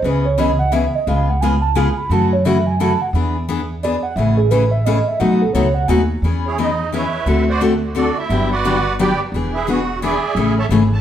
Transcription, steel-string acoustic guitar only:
0.04 0.25 C#3 medium
0.04 0.25 E3 medium
0.04 0.26 B3 medium
0.04 0.26 C#4 medium
0.04 0.26 G#4 medium
0.38 0.49 C#3 loud
0.38 0.49 E3 loud
0.38 0.49 B3 medium
0.38 0.50 C#4 medium
0.38 0.50 G#4 loud
0.72 0.83 C#3 medium
0.72 0.84 E3 medium
0.72 0.84 B3 loud
0.72 0.84 C#4 medium
0.72 0.84 G#4 medium
1.07 1.28 C#3 medium
1.07 1.28 G#3 medium
1.07 1.28 B3 medium
1.07 1.29 F4 medium
1.07 1.29 G#4 medium
1.42 1.53 C#3 medium
1.42 1.53 G#3 medium
1.42 1.53 B3 medium
1.42 1.54 F4 loud
1.42 1.54 G#4 medium
1.75 1.87 C#3 medium
1.75 1.87 G#3 medium
1.75 1.87 B3 medium
1.75 1.87 F4 medium
1.75 1.88 G#4 medium
2.11 2.32 C#3 medium
2.11 2.32 E3 medium
2.11 2.32 A3 medium
2.11 2.32 C#4 medium
2.11 2.32 F#4 medium
2.45 2.56 C#3 medium
2.45 2.56 E3 medium
2.45 2.57 A3 medium
2.45 2.57 C#4 medium
2.45 2.57 F#4 medium
2.80 2.91 C#3 medium
2.80 2.91 E3 medium
2.80 2.91 A3 medium
2.80 2.91 C#4 loud
2.80 2.91 F#4 loud
3.15 3.35 E3 medium
3.15 3.36 B3 medium
3.15 3.36 D4 medium
3.15 3.36 G#4 medium
3.49 3.60 E3 medium
3.49 3.60 B3 medium
3.49 3.60 D4 medium
3.49 3.60 G#4 loud
3.83 3.94 E3 medium
3.83 3.95 B3 medium
3.83 3.95 D4 medium
3.83 3.95 G#4 loud
4.17 4.38 C#3 medium
4.17 4.38 E3 medium
4.17 4.39 A3 medium
4.17 4.39 C#4 medium
4.17 4.39 G#4 medium
4.51 4.62 C#3 medium
4.51 4.63 E3 loud
4.51 4.63 A3 medium
4.51 4.63 C#4 loud
4.51 4.63 G#4 loud
4.86 4.97 C#3 medium
4.86 4.97 E3 loud
4.86 4.97 A3 medium
4.86 4.98 C#4 loud
4.86 4.98 G#4 loud
5.20 5.41 B2 medium
5.20 5.41 F#3 medium
5.20 5.41 A3 medium
5.20 5.42 D#4 medium
5.20 5.42 F#4 medium
5.55 5.66 B2 medium
5.55 5.66 F#3 medium
5.55 5.66 A3 loud
5.55 5.66 D#4 loud
5.55 5.66 F#4 loud
5.88 6.00 B2 medium
5.88 6.00 F#3 medium
5.88 6.00 A3 medium
5.88 6.00 D#4 loud
5.88 6.01 F#4 loud
6.24 6.45 E3 medium
6.24 6.45 B3 medium
6.24 6.45 C#4 medium
6.24 6.45 G#4 medium
6.58 6.69 E3 medium
6.58 6.69 B3 medium
6.58 6.69 C#4 medium
6.58 6.70 G#4 medium
6.92 7.03 E3 medium
6.92 7.04 B3 medium
6.92 7.04 C#4 medium
6.92 7.04 G#4 loud
7.26 7.48 D3 medium
7.26 7.48 A3 medium
7.26 7.48 C4 medium
7.26 7.48 F#4 medium
7.26 7.48 A4 medium
7.61 7.72 D3 medium
7.61 7.72 A3 medium
7.61 7.72 C4 medium
7.61 7.73 F#4 loud
7.61 7.73 A4 medium
7.95 8.06 D3 medium
7.95 8.07 A3 medium
7.95 8.07 C4 medium
7.95 8.07 F#4 medium
7.95 8.07 A4 medium
8.30 8.51 D3 medium
8.30 8.51 F#3 medium
8.30 8.51 B3 medium
8.30 8.51 D4 medium
8.30 8.52 G4 medium
8.65 8.76 D3 medium
8.65 8.76 F#3 medium
8.65 8.76 B3 medium
8.65 8.76 D4 medium
8.65 8.76 G4 medium
8.99 9.10 D3 medium
8.99 9.10 F#3 loud
8.99 9.10 B3 medium
8.99 9.11 D4 medium
8.99 9.11 G4 medium
9.34 9.54 E3 medium
9.34 9.55 B3 medium
9.34 9.55 D4 medium
9.34 9.55 G#4 medium
9.67 9.78 E3 medium
9.67 9.79 B3 medium
9.67 9.79 D4 medium
9.67 9.79 G#4 medium
10.02 10.13 E3 medium
10.02 10.13 B3 medium
10.02 10.14 D4 medium
10.02 10.14 G#4 loud
10.36 10.57 C#3 medium
10.36 10.57 E3 medium
10.36 10.57 A3 medium
10.36 10.57 C#4 medium
10.36 10.57 G#4 medium
10.71 10.81 C#3 medium
10.71 10.82 E3 medium
10.71 10.82 A3 medium
10.71 10.82 C#4 medium
10.71 10.82 G#4 loud

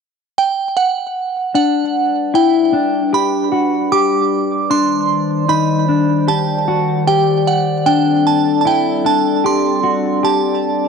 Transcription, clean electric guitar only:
1.54 2.33 D4 medium
2.34 2.73 E4 medium
2.73 3.12 D4 medium
3.13 3.51 G4 medium
3.52 3.91 F#4 medium
3.92 4.70 G4 medium
4.70 5.48 D4 medium
5.49 5.88 D#4 medium
5.89 6.28 D4 medium
6.28 6.67 G4 medium
6.68 7.07 F#4 medium
7.07 7.86 G4 medium
7.86 8.65 D4 medium
8.65 9.05 E4 medium
9.05 9.44 D4 medium
9.44 9.83 G4 medium
9.83 10.23 F#4 medium
10.23 10.88 G4 medium

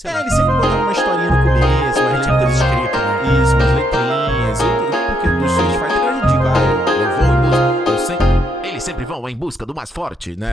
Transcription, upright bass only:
0.30 0.74 F1 medium
1.29 1.72 C2 medium
2.28 2.71 C2 medium
3.27 3.70 C2 medium
4.27 4.70 A#1 medium
5.25 5.68 F2 medium
6.24 6.66 F1 medium
7.20 7.63 C2 medium
8.20 8.36 F1 medium

